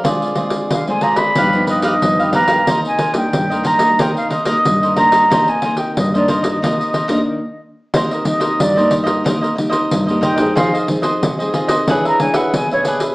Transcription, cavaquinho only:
X:1
M:4/4
L:1/16
Q:1/4=91
K:Cm
V:1 name="Cavaquinho"
[FAcd]2 [FAcd]3 [Acd] [FAcd] [Acd] [^DG=Bf]2 [DGBf] [DGBf] z [GBf] [DGBf] [GBf] | [EBce]2 [EBce]3 [Bce] [EBce] [Bce] [EBce]2 [EBce] [EBce] z [Bce] [EBce] [Bce] | [EBce]2 [EBce]3 [Bce] [EBce] [Bce] [EBce]2 [EBce] [EBce] z4 | [EBce] [Bce] z [Bce]2 [Bce] [EBce] [Bce] [EBce] [Bce] z [Bce]2 [Bce] [EBce] [Bce] |
[FAce] [Ace] z [Ace]2 [Ace] [FAce] [Ace] [D^G=B=e] [GBe] z [GBe]2 [GBe] [DGBe] [GBe] |]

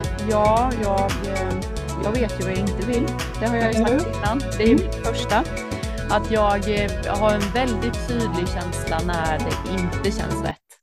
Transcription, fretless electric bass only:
X:1
M:4/4
L:1/16
Q:"Swing 16ths" 1/4=114
K:F#m
V:1 name="Fretless electric bass" clef=bass
F,,,3 F,,,3 F,,,3 F,,,3 z C,,3 | B,,,3 B,,,3 B,,,3 B,,,3 z F,,,3 | A,,,3 A,,,3 A,,,3 E,,, z3 E,,,3 | E,,,3 E,,,3 E,,,3 E,,,3 z B,,,3 |
F,,,3 F,,,3 F,,,3 F,,,3 z C,,3 |]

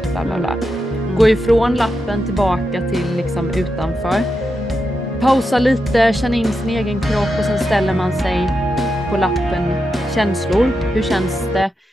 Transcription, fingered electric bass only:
X:1
M:4/4
L:1/16
Q:1/4=103
K:Db
V:1 name="Fingered electric bass" clef=bass
D,,2 z D,,2 z D,,3 z D,,2 D,,2 C,,2 | D,,2 z D,,2 z D,,3 z D,,2 D,,2 C,,2 | D,,2 z D,,2 z D,,3 z D,,2 D,,2 C,,2 | D,,2 D,,2 D,,2 F,,2 D,,2 D,,2 D,,2 D,,2 |
D,,2 D,,2 D,,2 F,,2 D,,2 D,,2 D,,2 D,,2 |]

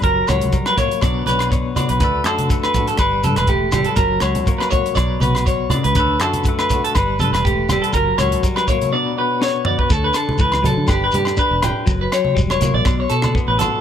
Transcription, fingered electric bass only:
X:1
M:4/4
L:1/16
Q:"Swing 16ths" 1/4=122
K:D
V:1 name="Fingered electric bass" clef=bass
F,,,2 C,,2 z4 B,,,2 B,,,4- B,,, B,,, | D,,2 F,,6 G,,,2 G,, E,,,4- E,,, | F,,,2 C,,2 z4 B,,,2 B,,,4- B,,, C,, | D,,2 F,,6 G,,,2 G,, E,,,4- E,,, |
F,,,2 C,,2 z12 | D,,2 z2 C,,3 D, G,,,2 G,,2 z E,,,2 z | F,,,2 z2 E,,,3 ^A,,, B,,,2 B,,2 z =A,,,2 z |]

